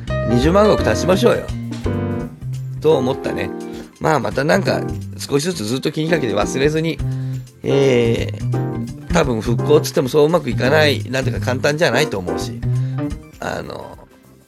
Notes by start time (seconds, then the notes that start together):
0.07 C2 D#5, kick, ride
0.30 G4
0.42 D#2 A#4, kick, hi-hat pedal, ride
0.65 D5, ride
0.78 F2 C3 F3 A#3 D#4 D#5, kick, ride
1.13 C3, kick, ride
1.35 muted upright bass stroke
1.48 A#2, kick, hi-hat pedal, ride
1.71 snare
1.84 G2 D3 F3 A#3 B3, kick, ride
2.19 D#3, closed hi-hat
2.41 C3
2.54 closed hi-hat
2.77 G2
2.89 C4 F4 G4 G#4, closed hi-hat
3.25 F3 A#3 D#4 G4, closed hi-hat
3.60 closed hi-hat
3.83 closed hi-hat
3.96 closed hi-hat
4.31 D#3, closed hi-hat
4.54 C3
4.66 F3 A#3 D#4 G4, closed hi-hat
4.88 G2, closed hi-hat
5.01 closed hi-hat
5.36 closed hi-hat
5.72 closed hi-hat
5.94 closed hi-hat
6.07 F3 A#3 D#4 G4, closed hi-hat
6.29 closed hi-hat
6.42 F3 A#3 D#4 G4, closed hi-hat
6.64 D3
6.77 closed hi-hat
6.99 C3, closed hi-hat
7.11 closed hi-hat
7.47 closed hi-hat
7.70 G#3 D4 G4 A#4
7.82 closed hi-hat
8.04 A#2, closed hi-hat
8.18 G#2, closed hi-hat
8.40 B2, closed hi-hat
8.52 C3 F3 A#3 D#4 G4, closed hi-hat
8.75 A#2
8.87 D3, closed hi-hat
9.10 F3, closed hi-hat
9.23 D#3, closed hi-hat
9.46 C3
9.58 G3 C4 F4 G#4, closed hi-hat
9.94 closed hi-hat
10.29 closed hi-hat
10.51 A#2
10.64 G#2 A#3 D#4 G#4 C5, closed hi-hat
11.00 closed hi-hat
11.22 A#2, closed hi-hat
11.34 G#2, closed hi-hat
11.70 closed hi-hat
11.93 B3 D4 F4 A#4
12.05 closed hi-hat
12.27 B3 D4 F4 G4, closed hi-hat
12.40 A#2, closed hi-hat
12.63 B2
12.75 C3, closed hi-hat
12.98 D3
13.10 D#3, closed hi-hat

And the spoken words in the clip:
20万石足しましょうよ。と思ったね。まあまたなんか少しずつずっと気にかけて忘れずに、えー、多分復興っつってもそううまくいかない、なんていうか簡単じゃないと思うし、あの、